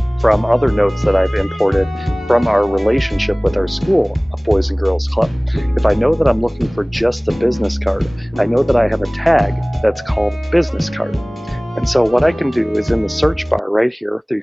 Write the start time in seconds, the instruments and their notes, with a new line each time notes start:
Already playing: upright bass B1
0.00 tenor saxophone F4
0.20 closed hi-hat
0.31 upright bass A#1, closed hi-hat
0.66 grand piano F#3 A#3 C#4 G#4, tenor saxophone G#4, kick, closed hi-hat
0.75 grand piano D4
0.89 closed hi-hat
1.02 upright bass C2, snare, closed hi-hat
1.25 closed hi-hat
1.36 upright bass E2, closed hi-hat
1.59 closed hi-hat
1.71 upright bass D#2, tenor saxophone F#4, kick, closed hi-hat
1.95 snare
2.06 grand piano F#3 C#4 D#4 A4, kick, closed hi-hat
2.29 closed hi-hat
2.42 upright bass C#2, snare, closed hi-hat
2.63 closed hi-hat
2.78 tenor saxophone E4, closed hi-hat
2.98 muted upright bass stroke, kick, closed hi-hat
3.10 upright bass G#1, closed hi-hat
3.44 grand piano F#3 C4 E4 G#4, kick, closed hi-hat
3.68 closed hi-hat
3.81 upright bass C2, snare, closed hi-hat
4.05 closed hi-hat
4.15 upright bass D2, kick, closed hi-hat
4.37 closed hi-hat
4.51 upright bass C#2, kick, closed hi-hat
4.85 closed hi-hat
5.08 closed hi-hat
5.21 upright bass B1, snare, closed hi-hat
5.54 grand piano E3 B3 C#4 G#4, kick, closed hi-hat
5.78 closed hi-hat
5.90 upright bass G#1, closed hi-hat
6.13 closed hi-hat
6.26 kick, closed hi-hat
6.48 closed hi-hat
6.61 upright bass A#1, snare, closed hi-hat
6.94 upright bass D2, closed hi-hat
7.16 closed hi-hat
7.28 upright bass C#2, grand piano E3 B3 C#4 B4, closed hi-hat
7.53 snare
7.64 closed hi-hat
7.87 closed hi-hat
7.99 upright bass A#1, snare, closed hi-hat
8.33 grand piano D#3 B3 C#4 F#4, closed hi-hat
8.40 grand piano E3
8.57 closed hi-hat
8.68 upright bass G#1, closed hi-hat
8.92 closed hi-hat
9.05 grand piano B5, closed hi-hat
9.26 grand piano C#5 E5, closed hi-hat
9.39 upright bass B1, grand piano D#5 F#5 G#5, snare, closed hi-hat
9.60 grand piano E5 F#5 G#5, closed hi-hat
9.73 upright bass D2, grand piano D#5 E5 F#5, closed hi-hat
9.95 grand piano C#5 E5, closed hi-hat
10.09 upright bass C#2, tenor saxophone D#4, kick, closed hi-hat
10.31 closed hi-hat
10.43 closed hi-hat
10.66 tenor saxophone C#4, closed hi-hat
10.79 upright bass G#1, snare, closed hi-hat
11.11 grand piano F#3 A#3 D4 G#4, kick, closed hi-hat
11.18 tenor saxophone F4
11.36 closed hi-hat
11.47 upright bass A#1, closed hi-hat
11.84 kick, closed hi-hat
12.05 tenor saxophone G4, muted upright bass stroke, closed hi-hat
12.16 upright bass E2, grand piano F#3 A#3 D4 G#4, snare, closed hi-hat
12.52 closed hi-hat
12.56 tenor saxophone D#4
12.75 closed hi-hat
12.86 upright bass D#2, grand piano F#3 C#4 D#4 A4, kick, closed hi-hat
13.22 kick, closed hi-hat
13.45 closed hi-hat